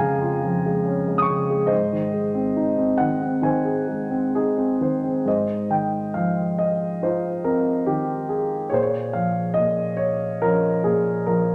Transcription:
grand piano
Already playing: F2 F3 G#3 C#4 G#4 F5 G#5 A#5
0.00 C#3
0.21 F4
0.44 F3
0.66 G#3
0.86 C#4
1.08 G#3
1.18 D#6
1.22 C#6
1.30 C#3
1.50 G#3
1.67 G#2 C5 D#5
1.93 D#3
2.14 G#3
2.34 C4
2.56 D#4
2.78 C4
2.98 D#3 F#5
3.22 C4
3.42 D#3 C5 G#5
3.65 G#4
3.88 G#3
4.11 C4
4.35 D#4 G#4
4.58 C4
4.80 D#3 C5
5.04 C4
5.25 G#2 C5 D#5
5.70 D#3 G5
6.14 F3 F5
6.58 D#5
7.02 D#4 F4 C5
7.44 C4 A#4
7.86 D#3 G4
8.29 G#4
8.70 A#2 G#4 C#5
8.74 C5
8.82 C#5
9.13 F3 F5
9.54 A#2 D#5
9.97 C#5
10.42 F3 C#4 A#4
10.84 A#2 G#4
11.27 F3 A#4

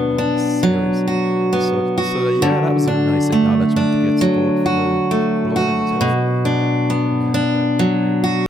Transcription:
steel-string acoustic guitar
Already playing: B2 F#3 B3 D4 F#4
0.18 D4
0.63 F#3
1.07 F#4
1.53 B3
1.98 F#4
2.42 D3
2.88 D4
3.32 A3
3.76 D4
4.21 F#3
4.66 F#4
5.11 A3
5.56 F#4
6.01 B2
6.45 D4
6.90 B3
7.34 D4
7.79 F#3
8.24 F#4

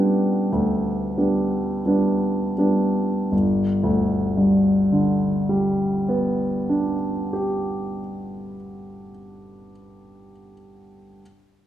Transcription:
grand piano
Already playing: G2 G3 B3 D4 B4 D5 F#5 G5
0.52 D2
1.18 G3 B3 D4
1.86 G3 B3 D4
2.58 G3 B3 D4
3.32 G1
3.83 D2
4.37 G2
4.92 D3
5.49 G3
6.09 B3
6.69 D4
7.33 G4

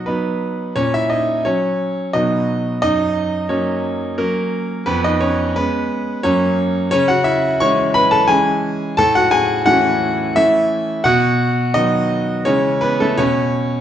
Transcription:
grand piano
0.06 F#3 B3 D#4 B4
0.76 A#2 C#4 C#5
0.94 E4 E5
1.10 D#4 D#5
1.45 F#3 C#4 C#5
2.13 B2 F#3 B3 D#4 D#5
2.82 F#2 D#4 D#5
3.49 F#3 A#3 C#4 C#5
4.18 F#3 A#3 C#4 A#4
4.86 F2 B3 B4
5.04 D#4 D#5
5.21 C#4 C#5
5.56 G#3 B3 C#4 B4
6.23 F#2 F#3 A#3 C#4 C#5
6.91 C#3 C#4 C#5
7.08 F#4 F#5
7.24 E4 E5
7.60 E3 G#3 C#4 C#5 C#6
7.94 B4 B5
8.11 A4 A5
8.28 E3 G#3 C#4 G#4 G#5
8.97 A2 A4 A5
9.15 F#4 F#5
9.31 G#4 G#5
9.66 E3 A3 C#4 F#4 F#5
10.36 E3 A3 C#4 E4 E5
11.04 B2 F#4 F#5
11.74 D#3 F#3 B3 D#4 D#5
12.45 C#3 E3 G#3 C#4 C#5
12.81 B3 B4
13.00 A3 A4
13.18 B2 C#4 C#5

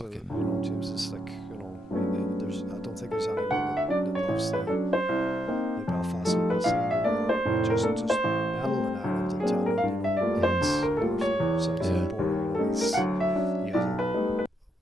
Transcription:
upright piano
0.30 D2 A2
0.36 F#3 C#4
1.90 G2 F#3 A3
1.95 B3 C#4
3.11 A4
3.37 B4
3.51 D2 F#5
3.77 E5
3.88 F#3 C#4 D4 D5
4.15 C#5
4.29 A1
4.53 B4
4.67 F#3 C#4 D4 A4
4.93 C5
5.09 C2
5.48 A#3 C4 D#4
5.88 F2
6.25 F3 G3 A3 D#4 A4
6.50 B4
6.64 A#1 F5
6.91 E5
7.04 A3 A#3 D4 D5
7.29 C5
7.45 F1 A2
7.70 A#4
7.83 A3 A#3 D4 A4
8.10 C5
8.24 A1
8.64 G3 A3 C4
9.04 D2 F#3
9.40 F#3 A#3 C4 D4 G#4
9.66 A#4
9.78 F5
9.83 G2
10.04 E5
10.17 G3 D5
10.21 A3 A#3 F4
10.43 C5
10.61 D2 D3
10.83 A#4
10.97 A3 A4
11.01 G3 A#3 F4
11.21 C#5
11.40 E2
11.80 G3 D4 E4
12.19 D#2 G3
12.55 G3 A3 A4
12.59 C#4 D#4
12.81 A#4
12.93 F5 F#5
12.97 D2 F#3
13.20 E5
13.35 F#3 C#4 D4
13.73 B1 D5
13.99 B4
14.14 G3 A3 B3 D#4
14.39 B4

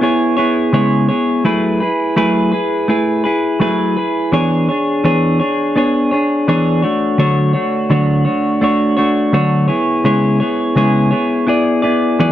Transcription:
clean electric guitar
0.01 B3 E4 G#4 C#5
0.37 B3 E4 G#4 C#5
0.73 C#3 G#3 B3 E4 G#4 C#5
1.09 B3 E4 G#4 C#5
1.44 F#3 A3 E4 G#4 B4
1.80 E4 G#4 B4
2.16 F#3 A3 E4 G#4 B4
2.52 E4 G#4 B4
2.88 A3 E4 G#4 B4
3.24 E4 G#4 B4
3.60 F#3 A3 E4 G#4 B4
3.97 E4 G#4 B4
4.32 E3 B3 D4 G#4 C#5
4.69 D4 G#4 C#5
5.04 E3 B3 D4 G#4 C#5
5.40 D4 G#4 C#5
5.76 B3 D4 G#4 C#5
6.11 D4 G#4 C#5
6.48 E3 B3 D4 G#4 C#5
6.82 A3 D4 F#4 C#5
7.18 D3 F#3 A3 D4 F#4 C#5
7.53 A3 D4 F#4 C#5
7.90 D3 F#3 A3 D4 F#4 C#5
8.25 A3 D4 F#4 C#5
8.61 A3 D4 F#4 C#5
8.97 A3 D4 F#4 C#5
9.33 D3 F#3 A3 D4 F#4 C#5
9.68 B3 E4 G#4 C#5
10.04 C#3 G#3 B3 E4 G#4 C#5
10.40 B3 E4 G#4 C#5
10.75 C#3 G#3 B3 E4 G#4 C#5
11.11 B3 E4 G#4 C#5
11.47 B3 E4 G#4 D5
11.82 B3 E4 G#4 D5
12.19 E3 F#3 B3 E4 G#4 D5

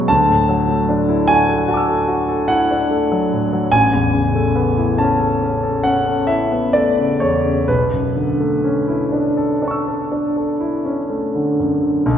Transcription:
grand piano
Already playing: B2 F#3 G#3 C#4 E4 F#4 G#4 C#6
0.08 D2 A5
0.29 A2
0.49 F#3
0.69 A3
0.89 D4
1.09 E4
1.28 F#4 G#5
1.49 A4
1.68 F#4 F#5 A5
1.74 D6 E6
1.88 A4
2.08 F#4
2.29 A4
2.48 E4 F#5
2.71 D4
2.91 A3
3.12 F#3
3.33 A2
3.53 F#3
3.72 A1 G#5
3.93 E2
4.14 C#3
4.35 A3
4.56 B3
4.78 E4
4.98 C#4 A5
5.20 A4
5.42 C#4
5.63 A4
5.84 C#4 F#5
6.06 A4
6.27 E4 E5
6.52 B3
6.73 A3 D5
6.98 C#3
7.20 E2 C#5
7.45 C#3
7.68 B1 B4
7.93 F#2
8.16 D3
8.40 A3
8.64 C#4
8.88 E4
9.12 D4
9.37 A4
9.62 D4 D5 A5
9.68 C#6 E6
9.88 A4
10.12 D4
10.37 A4
10.60 E4
10.85 C#4
11.10 A3
11.35 D3
11.59 F#2
11.83 D3
12.06 B1

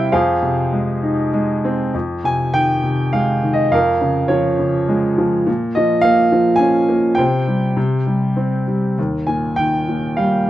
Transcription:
grand piano
Already playing: C3 G3 C4 E4 G4 C5 E5 F5 G5
0.12 F2 G#4 C5 F5
0.43 C3
0.73 G#3
1.02 D#4
1.33 G#3
1.65 C4
1.94 F2
2.24 C3 G#5
2.54 D#3 G5
2.83 C3
3.13 G#3 F5
3.43 D#3
3.53 D#5
3.72 F2 A#4 F5
4.01 C#3
4.28 F3 C#5
4.59 C#3
4.89 G#3
5.18 F3
5.47 A#2
5.75 F3 D#5
6.01 A#3 F5
6.32 F3
6.56 G#5
6.60 C#4
6.89 A#3
7.15 C3 C5 G5
7.48 G3
7.77 C3
8.07 G3
8.37 C4
8.68 G3
8.98 D#2
9.27 A#2 G#5
9.56 D#3 G5
9.89 A#2
10.17 G3 F5

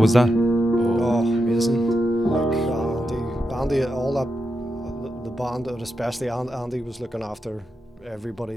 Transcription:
upright piano
0.00 A#2
0.35 A#3
0.73 F4
1.10 A#2
1.48 A#3
1.88 F4
2.25 D#2 A#2 A#3
2.31 D#4 G4 D#5

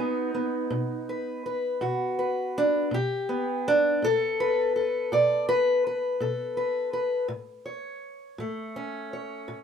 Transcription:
steel-string acoustic guitar
Already playing: B2 B3 D#4 F#4
0.35 B3
0.70 B2
1.09 B4
1.46 B4
1.81 B2 F#4
2.19 B4
2.58 D4
2.91 B2 G4
3.29 B3
3.68 D4
4.02 B2 A4
4.40 B4
4.76 A4
5.12 B2 D5
5.49 B4
5.87 B4
6.20 B2 A4
6.57 B4
6.93 B4
7.28 A2
7.66 C#5
8.38 A2 A3
8.76 C#4
9.13 C#5
9.48 A2

